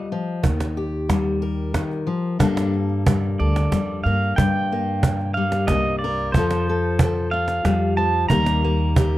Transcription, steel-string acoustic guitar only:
0.00 0.11 G3 medium
0.00 0.40 F4 medium
0.00 0.41 D#5 medium
0.12 0.44 F3 medium
0.43 1.74 D#3 medium
0.77 2.42 G4 soft
1.09 2.06 G3 medium
1.42 2.42 A#4 medium
1.75 2.08 D#3 medium
2.07 2.40 F3 medium
2.39 4.38 G2 medium
2.39 3.05 G3 medium
2.39 4.05 A#3 medium
2.39 2.74 D4 medium
2.39 3.39 A4 medium
3.06 3.70 G3 medium
3.40 4.34 A4 medium
3.72 4.34 G3 medium
4.06 4.71 A#3 soft
4.39 6.35 G2 medium
4.72 5.69 A#3 soft
5.37 6.36 G3 medium
5.70 6.35 A#3 medium
6.04 6.32 A#4 medium
6.36 7.65 F3 medium
6.36 7.32 F4 medium
6.36 6.68 A4 medium
6.69 7.01 A4 medium
7.03 8.29 A4 medium
7.33 8.28 F4 medium
7.66 7.98 G3 medium
7.98 8.30 F3 medium
8.30 9.17 D#3 medium
8.30 9.17 G3 medium
8.30 8.63 A#3 medium
8.30 8.97 G4 medium
8.30 9.17 A#4 medium
8.64 9.17 A#3 medium
8.97 9.17 G4 medium

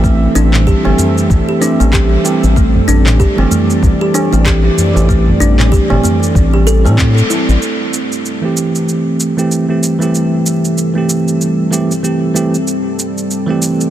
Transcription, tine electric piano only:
0.00 0.80 E3 medium
0.00 0.81 A3 medium
0.00 0.81 C4 medium
0.00 0.82 G4 loud
0.83 1.57 E3 medium
0.83 1.58 A3 medium
0.83 1.59 C4 medium
0.83 1.59 G4 medium
1.60 1.81 E3 medium
1.60 1.81 A3 medium
1.60 1.82 C4 medium
1.60 1.82 G4 loud
1.92 2.21 E3 medium
1.92 2.21 A3 medium
1.92 2.22 C4 medium
1.92 2.22 G4 medium
2.23 2.44 E3 medium
2.23 2.44 A3 medium
2.23 2.45 C4 medium
2.23 2.45 G4 loud
3.36 4.27 E3 loud
3.36 4.28 A3 medium
3.36 4.29 C4 medium
3.40 4.29 G4 loud
4.31 4.59 E3 medium
4.31 4.59 A3 medium
4.31 4.60 C4 medium
4.31 4.60 G4 medium
4.63 4.90 E3 medium
4.63 4.90 A3 medium
4.63 4.90 C4 medium
4.63 4.91 G4 medium
4.94 5.85 E3 medium
4.94 5.86 A3 medium
4.94 5.86 C4 medium
4.94 5.87 G4 loud
5.88 6.63 E3 medium
5.88 6.63 A3 medium
5.88 6.64 C4 medium
5.88 6.64 G4 medium
6.84 7.00 E3 medium
6.84 7.00 A3 medium
6.84 7.01 C4 medium
6.84 7.01 A4 loud
8.41 9.32 E3 medium
8.41 9.33 A3 medium
8.41 9.34 C4 medium
8.45 9.35 G4 medium
9.37 9.65 E3 medium
9.37 9.65 A3 medium
9.37 9.65 C4 medium
9.37 9.66 G4 medium
9.68 9.95 E3 medium
9.68 9.95 A3 medium
9.68 9.96 C4 medium
9.68 9.96 G4 medium
9.99 10.90 E3 medium
9.99 10.91 A3 medium
9.99 10.92 C4 medium
9.99 10.92 G4 medium
10.94 11.68 E3 medium
10.94 11.69 A3 medium
10.94 11.69 C4 medium
10.94 11.70 G4 medium
11.71 11.91 E3 medium
11.71 11.92 A3 medium
11.71 11.92 C4 medium
11.71 11.92 G4 medium
12.03 12.32 E3 medium
12.03 12.32 A3 medium
12.03 12.32 C4 medium
12.03 12.33 G4 medium
12.34 12.55 E3 medium
12.34 12.55 A3 medium
12.34 12.55 C4 medium
12.34 12.56 G4 medium
13.47 13.90 E3 medium
13.47 13.90 A3 medium
13.47 13.90 C4 medium
13.47 13.90 G4 medium

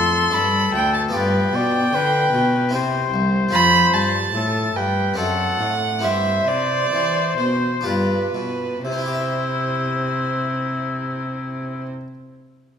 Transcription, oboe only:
0.00 1.10 A4 medium
1.16 1.57 B4 medium
1.56 1.96 D5 medium
1.95 2.73 B4 medium
2.74 4.18 C5 medium
4.35 4.78 A4 medium
4.76 5.17 B4 medium
5.17 5.71 A4 medium
6.03 7.87 C5 medium
7.86 8.34 B4 medium
8.84 11.86 E4 medium

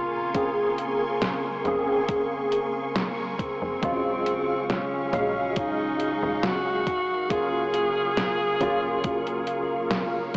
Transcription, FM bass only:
0.00 0.95 A#1 medium
1.65 2.69 F1 medium
3.62 3.79 F1 medium
3.83 5.08 D#1 medium
5.13 6.17 A#1 medium
6.23 6.88 D#1 medium
6.87 7.91 G#1 medium
8.61 9.65 D#1 medium

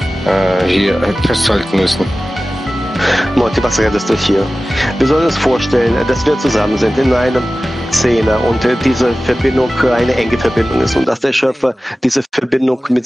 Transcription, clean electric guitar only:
0.01 0.28 F#5 loud
0.29 0.87 E5 medium
0.87 1.19 D5 medium
1.15 1.44 B4 medium
1.45 2.01 D5 medium
2.36 2.66 F#5 loud
2.67 3.26 E5 medium
3.26 3.52 D5 medium
3.57 3.85 B4 medium
3.86 4.39 A4 medium
4.71 5.01 F#5 loud
5.03 5.59 E5 medium
5.60 5.89 D5 medium
5.91 6.50 B4 medium
6.50 6.89 D5 medium
7.05 7.34 F#5 medium
7.35 7.93 E5 medium
7.93 8.20 D5 medium
8.23 8.51 B4 medium
8.52 9.07 A4 medium
9.41 9.68 F#5 medium
9.70 10.30 E5 medium
10.30 10.56 D5 medium
10.59 10.86 E5 medium
10.90 11.05 G5 medium

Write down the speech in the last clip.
äh, hier festhalten müssen? Monty, was redest du hier? Wir sollen uns vorstellen, dass wir zusammen sind in einem Zehner und diese Verbindung eine enge Verbindung ist und dass der Schöpfer diese Verbindung mit